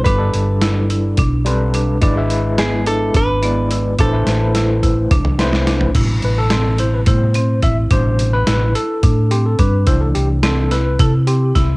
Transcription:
<<
  \new Staff \with { instrumentName = "Hollow-body jazz guitar" } { \time 7/8 \key a \minor \tempo 4 = 107 b'2 r4. | r4 gis'8 a'8 b'4. | a'2. r8 | r2. r8 |
r2. r8 | r2. r8 | }
  \new Staff \with { instrumentName = "Tine electric piano" } { \time 7/8 \key a \minor <g d' a' b'>16 <g d' a' d''>4.~ <g d' a' d''>16 r8 <g d' a' b'>4 | <gis e' b' d''>16 <gis e' b' e''>4.~ <gis e' b' e''>16 r8 <gis e' b' d''>4 | <a e' b' c''>16 <a e' b' c''>4.~ <a e' b' c''>16 r8 <a e' b' c''>4 | r8 b'16 a'8. c''16 b'16 c''4 e''8 |
c''8. b'8. a'4 g'16 a'16 b'8 | c''16 a'16 g'8 a'8 b'8 a'8 g'8 e'8 | }
  \new Staff \with { instrumentName = "Tine electric piano" } { \clef bass \time 7/8 \key a \minor r2. r8 | r2. r8 | r2. r8 | <b, c g>2 <c g b>8 r4 |
<b, c g>4. r2 | <e a d'>4. r2 | }
  \new Staff \with { instrumentName = "Marimba" } { \time 7/8 \key a \minor d'4 e'8 e'8 d'8 c'8 d'8 | d'4 b8 d'8 d'8 b8 e'8 | d'4 e'8 e'8 d'8 c'8 d'8 | e'4 c'8 e'8 e'8 c'8 e'8 |
d'4 e'8 e'8 d'8 c'8 d'8 | e'4 c'8 e'8 e'8 c'8 e'8 | }
  \new Staff \with { instrumentName = "Fingered electric bass" } { \clef bass \time 7/8 \key a \minor g,,8 g,,4. b,,4. | gis,,2 gis,,4. | a,,8 a,,4. c,4. | a,,8 a,,4. a,4 a,,8 |
a,,4 a,,8 r8 a,4 g,8 | c,8 c,4. c4 c,8 | }
  \new DrumStaff \with { instrumentName = "Drums" } \drummode { \time 7/8 <hh bd>8 hh8 <hh sn>8 hh8 <hh bd>8 hh8 hh8 | <hh bd>8 hh8 <hh sn>8 hh8 <hh bd>8 hh8 hh8 | <hh bd>8 <hh sn>8 <hh sn>8 <hh bd>8 <hh bd toml>16 toml16 <hh sn>16 sn16 <hh sn>16 tomfh16 | <cymc hh bd>8 hh8 <hh sn>8 hh8 <hh bd>8 hh8 <hh bd>8 |
<hh bd>8 hh8 <hh sn>8 hh8 <hh bd>8 hh8 <hh bd>8 | <hh bd>8 hh8 <hh sn>8 <hh sn>8 <hh bd>8 hh8 <hh bd sn>8 | }
>>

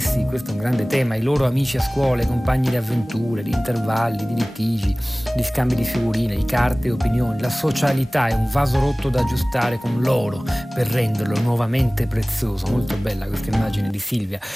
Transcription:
<<
  \new Staff \with { instrumentName = "Felt piano" } { \time 4/4 \key bes \dorian \tempo 4 = 69 ees''2 g''2 | f''4. r8 ees''4. r8 | f''4. g''8 aes''8 bes''4 ees''8 | f''2 r4. g''8 | }
  \new Staff \with { instrumentName = "Tine electric piano" } { \clef bass \time 4/4 \key bes \dorian <ees g bes c'>8. <ees g bes c'>16 r4. <ees g bes c'>16 r8 <ees g bes ees'>16 <ees g bes c'>8~ | <ees g bes c'>8. <ees g bes c'>16 r4. <ees g bes c'>16 r8 <ees g bes ees'>16 <des f aes c'>8~ | <des f aes c'>8. <des f aes c'>16 r4. <des f aes c'>16 r8 <des f aes des'>16 <des f aes c'>8~ | <des f aes c'>8. <des f aes c'>16 r4. <des f aes c'>16 r8 <des f aes des'>16 <ees g bes c'>8 | }
  \new Staff \with { instrumentName = "Upright bass" } { \clef bass \time 4/4 \key bes \dorian c,8 r4 bes,,4 ees,8 r4 | r4. bes,,4. g,,8 bes,,8 | bes,,8 r4 aes,,4 des,8 r4 | r4. aes,,4. f,,8 aes,,8 | }
  \new DrumStaff \with { instrumentName = "Drums" } \drummode { \time 4/4 <hh bd>8 hh16 sn16 <hh sn>8 hh8 <hho bd>16 sn16 hh16 bd16 <hh sn>16 sn16 hh8 | <hh bd>16 hh16 hh16 hh16 <hh sn>8 <hh bd>8 hh8 hh16 sn16 hh16 bd16 hh8 | <hh bd>8 hh16 sn16 <hh sn>8 hh8 <hho bd>16 sn16 hh16 bd16 <hh sn>16 sn16 hh8 | <hh bd>16 hh16 hh16 hh16 <hh sn>8 <hh bd>8 hh8 hh16 sn16 hh16 sn16 <hh sn>8 | }
>>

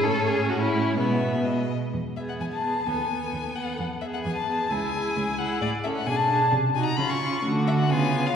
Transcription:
<<
  \new Staff \with { instrumentName = "Violin" } { \time 2/4 \key e \major \tempo 4 = 130 cis''4 cis''4 | e''4 dis''8 r8 | r8 e''16 fis''16 gis''16 a''8. | gis''4. fis''8 |
r8 e''16 fis''16 gis''16 a''8. | gis''4. fis''8 | \key d \lydian d''8 e''16 fis''16 gis''16 a''8. | r8 gis''16 bes''16 b''16 cis'''8. |
r8 e''16 fis''16 gis''8. eis''16 | }
  \new Staff \with { instrumentName = "Violin" } { \time 2/4 \key e \major a'8 gis'8 fis'16 e'8. | b4 r4 | r8 gis'4 gis'8 | a'8 a'4 a'8 |
r8 gis'4 gis'8 | gis'8 gis'4 gis'8 | \key d \lydian r8 a'8 gis'8 gis'8 | r8 ges'8 eis'8 eis'8 |
fis'4 eis'4 | }
  \new Staff \with { instrumentName = "Viola" } { \time 2/4 \key e \major cis'2 | gis4. r8 | r8 b4 b8 | b8 b4 b8 |
r8 b4 b8 | e'8 e'4 e'8 | \key d \lydian r8 cis'8 d'8 d'8 | r8 ees'8 cis'8 cis'8 |
a4 b4 | }
  \new Staff \with { instrumentName = "Cello" } { \clef bass \time 2/4 \key e \major a,2 | b,4. r8 | e,4 e,4 | dis,4 dis,4 |
e,4 e,4 | cis,4 cis,4 | \key d \lydian a,4 b,4 | c4 cis4 |
d4 cis4 | }
>>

